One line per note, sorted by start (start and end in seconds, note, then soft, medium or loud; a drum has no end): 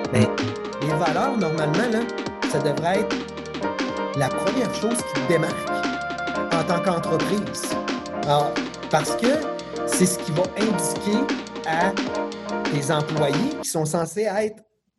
0.00 0.18 G#3 medium
0.00 2.75 G#3 medium
0.00 0.19 D4 medium
0.00 0.20 F4 medium
0.00 0.21 A#4 loud
0.00 2.73 A#4 medium
0.00 2.73 D5 medium
0.04 0.29 A#1 loud
0.04 0.38 G#4 loud
0.04 kick loud
0.04 closed hi-hat medium
0.20 0.29 G#3 medium
0.20 0.29 D4 medium
0.20 0.30 F4 medium
0.20 0.30 A#4 loud
0.20 closed hi-hat loud
0.31 0.72 A#1 loud
0.39 0.74 G#4 loud
0.39 snare loud
0.39 closed hi-hat medium
0.48 snare medium
0.56 closed hi-hat medium
0.65 snare soft
0.73 0.91 A#1 loud
0.73 1.08 C5 loud
0.73 closed hi-hat medium
0.82 snare soft
0.88 0.98 D2 loud
0.88 0.94 G#3 loud
0.88 0.94 D4 medium
0.88 0.95 F4 medium
0.88 0.96 A#4 loud
0.88 closed hi-hat loud
1.07 1.40 A#4 loud
1.07 snare loud
1.07 closed hi-hat medium
1.14 1.21 G#3 medium
1.14 1.22 D4 medium
1.14 1.22 F4 medium
1.14 1.23 A#4 medium
1.14 kick loud
1.22 1.28 G#3 loud
1.22 1.29 D4 medium
1.22 1.29 F4 medium
1.22 1.30 A#4 loud
1.22 closed hi-hat medium
1.41 1.65 A#1 loud
1.41 1.59 A#4 loud
1.41 closed hi-hat medium
1.55 2.48 G#3 medium
1.55 2.49 D4 medium
1.55 2.60 G4 medium
1.55 closed hi-hat medium
1.59 2.50 F4 medium
1.59 2.52 A#4 loud
1.67 2.08 A#1 loud
1.75 snare loud
1.75 closed hi-hat medium
1.84 snare soft
1.92 closed hi-hat medium
2.01 snare soft
2.09 closed hi-hat medium
2.18 snare soft
2.26 kick loud
2.26 closed hi-hat medium
2.43 snare loud
2.43 closed hi-hat medium
2.50 2.76 G#3 medium
2.50 2.76 D4 medium
2.50 2.77 F4 medium
2.50 2.77 A#4 loud
2.50 kick medium
2.60 closed hi-hat medium
2.77 3.02 D#2 loud
2.77 5.30 D#3 medium
2.77 5.31 G3 medium
2.77 5.30 D5 medium
2.77 kick loud
2.77 closed hi-hat medium
2.93 3.01 G3 medium
2.93 3.02 D4 medium
2.93 3.02 D#4 medium
2.93 3.42 A#4 medium
2.93 3.03 A#4 loud
2.93 closed hi-hat medium
3.03 3.44 D#2 loud
3.11 snare loud
3.11 closed hi-hat medium
3.20 snare soft
3.28 closed hi-hat medium
3.37 snare soft
3.46 3.64 D#2 loud
3.46 3.64 A#4 medium
3.46 closed hi-hat medium
3.54 snare soft
3.61 3.71 G2 loud
3.61 3.67 G3 loud
3.61 3.67 D4 medium
3.61 3.68 D#4 loud
3.61 3.68 A#4 loud
3.61 4.15 C5 medium
3.61 closed hi-hat medium
3.80 snare loud
3.80 closed hi-hat medium
3.87 3.94 G3 medium
3.87 3.94 D4 medium
3.87 3.95 D#4 medium
3.87 3.96 A#4 medium
3.87 kick loud
3.95 4.01 G3 loud
3.95 4.01 D4 medium
3.95 4.02 D#4 medium
3.95 4.02 A#4 loud
3.95 closed hi-hat medium
4.14 4.38 D#2 loud
4.14 4.81 D5 loud
4.14 closed hi-hat medium
4.27 5.21 G3 medium
4.27 5.22 D4 medium
4.27 closed hi-hat loud
4.32 5.23 D#4 medium
4.32 5.24 A#4 loud
4.40 4.81 D#2 loud
4.48 snare loud
4.48 closed hi-hat medium
4.57 snare soft
4.65 closed hi-hat loud
4.74 snare soft
4.82 5.01 D#5 loud
4.82 closed hi-hat medium
4.91 snare soft
4.99 5.52 C5 loud
4.99 kick loud
4.99 closed hi-hat medium
5.16 snare loud
5.16 closed hi-hat medium
5.22 5.64 G#3 medium
5.22 5.65 D4 medium
5.22 kick medium
5.26 5.66 F4 medium
5.26 5.67 C5 loud
5.33 10.75 F3 medium
5.33 8.20 C5 medium
5.33 13.63 D5 medium
5.33 closed hi-hat loud
5.50 5.75 D2 loud
5.50 5.69 D5 loud
5.50 kick loud
5.50 closed hi-hat medium
5.66 5.74 G#3 medium
5.66 5.75 D4 medium
5.66 5.75 F4 medium
5.66 5.76 C5 loud
5.66 6.18 F5 loud
5.66 closed hi-hat loud
5.76 6.17 D2 loud
5.84 snare loud
5.84 closed hi-hat medium
5.93 snare soft
6.01 closed hi-hat loud
6.10 snare soft
6.18 6.37 D2 medium
6.18 6.50 F5 loud
6.18 closed hi-hat medium
6.27 snare soft
6.34 6.43 F2 loud
6.34 6.39 G#3 loud
6.34 6.40 D4 loud
6.34 6.40 F4 loud
6.34 6.41 C5 loud
6.34 closed hi-hat loud
6.52 6.68 D5 loud
6.52 snare loud
6.52 closed hi-hat medium
6.60 6.66 G#3 medium
6.60 6.67 D4 medium
6.60 6.68 F4 medium
6.60 6.68 C5 medium
6.60 kick loud
6.68 6.73 G#3 loud
6.68 6.74 D4 medium
6.68 6.75 F4 medium
6.68 6.75 C5 loud
6.68 7.01 D5 loud
6.68 closed hi-hat medium
6.86 7.11 D2 loud
6.86 closed hi-hat medium
7.00 7.68 G#3 medium
7.00 7.70 D4 medium
7.00 closed hi-hat loud
7.05 7.71 F4 medium
7.05 7.72 C5 loud
7.12 7.53 D2 loud
7.21 snare loud
7.21 closed hi-hat medium
7.29 snare soft
7.38 closed hi-hat medium
7.46 snare soft
7.55 closed hi-hat medium
7.63 snare soft
7.70 8.07 G#1 medium
7.70 7.76 G#3 loud
7.70 7.76 D4 medium
7.70 7.77 F4 medium
7.70 7.77 C5 loud
7.70 kick loud
7.70 snare soft
7.70 closed hi-hat loud
7.79 8.12 G#3 medium
7.79 8.12 D4 medium
7.79 8.13 F4 medium
7.79 8.13 C5 medium
7.89 snare loud
7.89 closed hi-hat medium
7.98 kick medium
8.06 8.16 G2 medium
8.06 closed hi-hat loud
8.13 8.22 G#1 medium
8.13 8.18 G#3 medium
8.13 8.19 D4 medium
8.13 8.19 F4 medium
8.13 8.20 F5 medium
8.23 8.47 C2 loud
8.23 10.76 D#4 medium
8.23 13.63 A#4 medium
8.23 kick loud
8.23 closed hi-hat medium
8.23 ride bell medium
8.23 crash medium
8.38 8.47 A#3 medium
8.38 8.47 D#4 medium
8.38 8.48 F4 medium
8.38 8.49 D5 loud
8.38 closed hi-hat loud
8.38 ride bell medium
8.49 8.90 C2 loud
8.57 snare loud
8.57 closed hi-hat medium
8.57 ride bell medium
8.66 snare soft
8.74 closed hi-hat loud
8.74 ride bell medium
8.83 snare soft
8.91 9.10 C2 loud
8.91 closed hi-hat medium
8.91 ride bell medium
9.00 snare medium
9.06 9.16 D#2 loud
9.06 9.12 A#3 loud
9.06 9.13 D#4 medium
9.06 9.13 F4 loud
9.06 9.14 D5 loud
9.06 closed hi-hat loud
9.06 ride bell medium
9.25 snare loud
9.25 closed hi-hat medium
9.25 ride bell medium
9.32 9.39 A#3 medium
9.32 9.40 D#4 medium
9.32 9.41 F4 medium
9.32 9.41 D5 medium
9.32 kick loud
9.41 9.46 A#3 medium
9.41 9.47 D#4 medium
9.41 9.47 F4 medium
9.41 9.48 D5 loud
9.41 closed hi-hat loud
9.41 ride bell medium
9.59 9.84 C2 loud
9.59 closed hi-hat medium
9.59 ride bell medium
9.73 10.67 A#3 medium
9.73 10.68 D#4 medium
9.73 closed hi-hat loud
9.73 ride bell medium
9.77 10.69 F4 medium
9.77 10.70 D5 medium
9.85 10.26 C2 loud
9.93 snare loud
9.93 closed hi-hat medium
9.93 ride bell medium
10.02 snare soft
10.10 closed hi-hat loud
10.10 ride bell medium
10.19 snare soft
10.27 closed hi-hat medium
10.27 ride bell medium
10.36 snare soft
10.44 kick loud
10.44 closed hi-hat loud
10.44 ride bell medium
10.61 snare loud
10.61 closed hi-hat medium
10.61 ride bell medium
10.67 11.09 G#3 loud
10.67 11.10 D4 medium
10.67 kick medium
10.71 11.11 F4 medium
10.71 11.12 A#4 loud
10.79 13.63 G#3 medium
10.79 closed hi-hat loud
10.79 ride bell medium
10.96 11.20 A#1 loud
10.96 kick loud
10.96 closed hi-hat medium
10.96 ride bell medium
11.11 11.20 G#3 medium
11.11 11.20 D4 medium
11.11 11.21 F4 medium
11.11 11.21 A#4 loud
11.11 closed hi-hat loud
11.11 ride bell medium
11.21 11.62 A#1 loud
11.30 snare loud
11.30 closed hi-hat medium
11.30 ride bell medium
11.39 snare soft
11.47 closed hi-hat medium
11.47 ride bell medium
11.56 snare soft
11.64 11.82 A#1 loud
11.64 closed hi-hat medium
11.64 ride bell medium
11.73 snare soft
11.79 11.89 D2 loud
11.79 11.85 G#3 loud
11.79 11.85 D4 medium
11.79 11.86 F4 medium
11.79 11.86 A#4 loud
11.79 closed hi-hat medium
11.79 ride bell medium
11.98 snare loud
11.98 closed hi-hat medium
11.98 ride bell medium
12.05 12.12 G#3 medium
12.05 12.13 D4 medium
12.05 12.13 F4 medium
12.05 12.14 A#4 medium
12.05 kick loud
12.13 12.19 G#3 loud
12.13 12.19 D4 medium
12.13 12.20 F4 medium
12.13 12.21 A#4 loud
12.13 closed hi-hat medium
12.13 ride bell medium
12.32 12.56 A#1 loud
12.32 closed hi-hat medium
12.32 ride bell medium
12.46 13.14 G#3 medium
12.46 13.15 D4 medium
12.46 closed hi-hat medium
12.46 ride bell medium
12.50 13.16 F4 medium
12.50 13.17 A#4 medium
12.58 12.99 A#1 loud
12.66 snare loud
12.66 closed hi-hat medium
12.66 ride bell medium
12.75 snare soft
12.83 closed hi-hat medium
12.83 ride bell medium
12.92 snare soft
13.00 closed hi-hat medium
13.00 ride bell medium
13.09 snare soft
13.15 13.53 F1 medium
13.15 13.21 G#3 loud
13.15 13.22 D4 medium
13.15 13.22 F4 medium
13.15 13.23 A#4 loud
13.15 kick loud
13.15 closed hi-hat medium
13.15 ride bell medium
13.24 13.57 G#3 medium
13.24 13.58 F4 medium
13.24 13.59 A#4 medium
13.34 snare loud
13.34 closed hi-hat medium
13.34 ride bell medium
13.43 kick medium
13.51 13.61 D2 medium
13.51 closed hi-hat medium
13.51 ride bell medium
13.58 13.63 G#3 medium
13.58 13.63 D4 medium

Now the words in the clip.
Mais ben, mm. les valeurs, normalement, là, ça devrait être la première chose qui te démarque en tant qu'entreprise. Alors, parce que c'est ce qui va indiquer à tes employés qui sont censés être